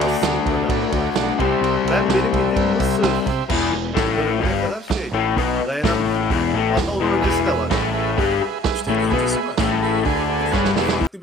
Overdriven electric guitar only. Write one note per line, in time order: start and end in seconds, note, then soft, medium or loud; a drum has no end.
0.00 1.36 D3 medium
0.00 1.38 A3 medium
0.00 1.38 D4 medium
1.38 3.24 C3 medium
1.38 3.25 G3 medium
1.43 3.26 C4 medium
3.49 3.71 E2 medium
3.49 3.72 E3 loud
3.72 3.91 E2 medium
3.94 4.41 A2 loud
3.94 4.41 A3 loud
4.41 4.64 G2 loud
4.41 4.65 G3 loud
4.90 muted overdriven electric guitar stroke medium
5.14 5.36 A2 medium
5.14 5.36 A3 medium
5.37 5.59 B2 medium
5.37 5.60 B3 loud
5.60 muted overdriven electric guitar stroke medium
5.84 6.29 A2 loud
5.84 6.30 A3 loud
6.30 6.53 E2 loud
6.30 6.53 E3 loud
6.54 6.76 A2 medium
6.54 6.77 A3 loud
6.78 6.96 E2 medium
7.00 7.22 E2 medium
7.00 7.23 E3 loud
7.23 7.46 E2 medium
7.23 7.47 E3 loud
7.48 7.66 E2 medium
7.70 8.17 A2 loud
7.70 8.17 A3 loud
8.18 8.40 G2 loud
8.18 8.41 G3 loud
8.66 muted overdriven electric guitar stroke medium
8.89 9.11 A2 medium
8.89 9.12 A3 medium
9.12 9.35 B2 medium
9.12 9.35 B3 loud
9.37 muted overdriven electric guitar stroke medium
9.60 10.04 A2 loud
9.60 10.06 A3 loud
10.04 10.52 D3 loud
10.04 10.53 D4 loud
10.53 10.76 G2 medium
10.53 10.76 G3 loud
10.76 10.99 E2 medium
10.76 10.99 E3 medium
11.00 11.07 E2 medium
11.00 11.07 E3 loud